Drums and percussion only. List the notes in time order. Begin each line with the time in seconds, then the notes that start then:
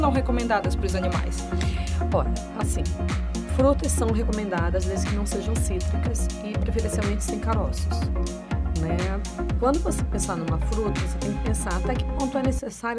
0.15 kick
0.40 open hi-hat
0.64 kick
0.89 open hi-hat
1.13 kick, clap
1.38 open hi-hat
1.63 kick
1.87 open hi-hat
2.12 kick
2.36 open hi-hat
2.61 kick
2.86 open hi-hat
3.10 kick, clap
3.35 open hi-hat
3.59 kick
3.84 open hi-hat
4.08 kick
4.33 open hi-hat
4.58 kick
4.82 open hi-hat
5.07 kick, clap
5.31 open hi-hat
5.56 kick
5.81 open hi-hat
6.05 kick
6.30 open hi-hat
6.54 kick
6.79 open hi-hat
7.03 kick, clap
7.28 open hi-hat
7.53 kick
7.77 open hi-hat
8.02 kick
8.27 open hi-hat
8.51 kick
8.76 open hi-hat
9.00 kick, clap
9.25 open hi-hat
9.49 kick
9.63 mid tom
9.74 open hi-hat
9.99 kick
10.23 open hi-hat
10.37 mid tom
10.48 kick
10.61 low woodblock
10.72 open hi-hat
10.97 kick, clap
11.22 open hi-hat
11.46 kick
11.60 mid tom
11.71 open hi-hat
11.95 kick
12.20 open hi-hat
12.34 mid tom
12.45 kick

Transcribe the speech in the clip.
não recomendadas para os animais? Olha, assim, frutas são recomendadas desde que não sejam cítricas e preferencialmente sem caroços, né? Quando você pensar numa fruta, você tem que pensar até que ponto é necessária